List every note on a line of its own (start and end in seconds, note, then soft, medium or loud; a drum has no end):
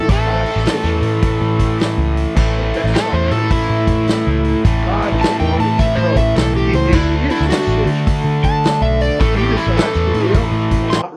0.00 0.11 E3 medium
0.00 0.12 A3 medium
0.00 0.10 A4 medium
0.09 0.43 A1 medium
0.09 2.36 A2 medium
0.09 2.37 E3 medium
0.09 1.77 A4 medium
0.09 kick loud
0.09 open hi-hat medium
0.13 2.39 A3 medium
0.46 open hi-hat medium
0.56 0.65 A1 medium
0.56 snare soft
0.65 snare loud
0.65 open hi-hat medium
0.84 1.01 E2 medium
1.01 1.38 A2 medium
1.01 open hi-hat medium
1.23 kick loud
1.23 open hi-hat medium
1.41 1.95 A2 medium
1.59 kick medium
1.59 open hi-hat medium
1.80 snare loud
1.80 open hi-hat medium
1.98 2.25 C#2 medium
2.17 open hi-hat medium
2.36 2.71 A1 medium
2.36 4.63 A2 medium
2.36 4.64 E3 medium
2.36 4.67 A3 loud
2.36 kick loud
2.36 crash loud
2.74 open hi-hat medium
2.84 2.93 A1 medium
2.84 snare soft
2.95 3.13 A4 loud
2.95 snare loud
2.95 open hi-hat medium
3.13 3.30 E2 medium
3.13 3.31 C5 medium
3.31 3.67 A2 medium
3.31 3.50 A4 medium
3.31 open hi-hat medium
3.51 4.61 E4 loud
3.51 kick loud
3.51 open hi-hat medium
3.70 4.23 A2 medium
3.87 kick medium
3.87 open hi-hat medium
4.08 snare loud
4.08 open hi-hat medium
4.27 4.53 C#2 medium
4.44 open hi-hat soft
4.65 4.99 A1 medium
4.65 6.92 A2 medium
4.65 6.92 E3 medium
4.65 6.93 A3 medium
4.65 kick loud
4.65 open hi-hat medium
5.02 open hi-hat soft
5.12 5.21 A1 medium
5.21 5.40 A5 medium
5.21 snare loud
5.21 open hi-hat medium
5.40 5.58 E2 medium
5.40 5.59 G5 medium
5.59 5.95 A2 medium
5.59 5.78 A5 medium
5.59 open hi-hat medium
5.79 5.97 E5 medium
5.79 kick loud
5.79 open hi-hat medium
5.96 6.15 A2 medium
5.96 6.15 C5 loud
6.16 6.34 A1 medium
6.16 6.35 E5 medium
6.16 kick medium
6.16 open hi-hat medium
6.36 6.69 B1 medium
6.36 6.54 A4 medium
6.36 snare loud
6.36 open hi-hat medium
6.56 6.74 G4 medium
6.73 6.91 C#2 medium
6.73 6.93 C5 medium
6.73 open hi-hat medium
6.92 7.27 D2 medium
6.92 9.19 D3 medium
6.92 9.21 A3 medium
6.92 9.21 D4 medium
6.92 7.12 E4 medium
6.92 kick loud
6.92 crash loud
7.30 7.49 E4 medium
7.30 open hi-hat medium
7.41 7.50 D2 medium
7.41 snare soft
7.49 7.85 F#4 loud
7.49 snare loud
7.49 open hi-hat medium
7.67 7.85 A1 medium
7.86 8.23 D3 medium
7.86 open hi-hat medium
8.07 kick loud
8.07 open hi-hat medium
8.24 8.78 D3 medium
8.44 8.82 A5 medium
8.44 kick medium
8.44 open hi-hat medium
8.64 snare loud
8.64 open hi-hat medium
8.82 9.09 B1 medium
8.82 9.01 E5 medium
9.01 9.20 D5 medium
9.01 open hi-hat medium
9.20 9.55 A1 loud
9.20 11.03 A2 medium
9.20 11.03 E3 medium
9.20 11.03 A3 medium
9.20 9.38 A4 loud
9.20 kick loud
9.20 open hi-hat medium
9.38 9.57 G4 loud
9.57 9.76 E4 medium
9.57 open hi-hat soft
9.67 9.77 A1 medium
9.77 10.32 A4 loud
9.77 snare loud
9.77 open hi-hat medium
9.95 10.13 E2 medium
10.13 10.50 A2 medium
10.13 open hi-hat medium
10.34 kick loud
10.34 open hi-hat medium
10.52 11.03 A2 medium
10.71 kick medium
10.71 open hi-hat medium
10.90 11.03 C6 loud
10.90 snare loud
10.90 open hi-hat medium